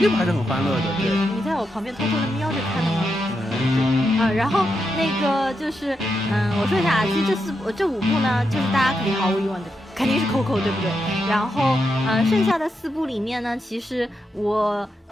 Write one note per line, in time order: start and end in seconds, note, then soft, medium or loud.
0.00 0.21 A2 loud
0.23 0.42 A2 medium
0.47 0.72 G2 loud
0.72 0.97 E3 loud
0.98 1.22 G3 loud
1.99 2.23 A2 loud
2.25 2.44 A2 medium
2.50 2.74 G2 loud
2.75 2.99 E3 loud
3.01 3.25 G3 loud
3.51 4.00 C3 loud
4.02 4.24 A2 medium
4.26 4.46 A2 medium
4.51 4.75 G2 loud
4.76 5.00 E3 medium
5.02 5.26 G3 loud
6.00 6.25 A2 loud
6.26 6.47 A2 medium
6.51 6.76 G2 loud
6.77 7.02 E3 loud
7.01 7.27 G3 loud
8.02 8.27 A2 loud
8.28 8.49 A2 medium
8.53 8.78 G2 loud
8.78 9.03 E3 loud
9.04 9.29 G3 loud
10.04 10.29 A2 loud
10.31 10.51 A2 medium
10.56 10.81 G2 loud
10.82 11.06 E3 loud
11.07 11.31 G3 loud
11.58 12.07 C3 loud
12.08 12.51 A2 loud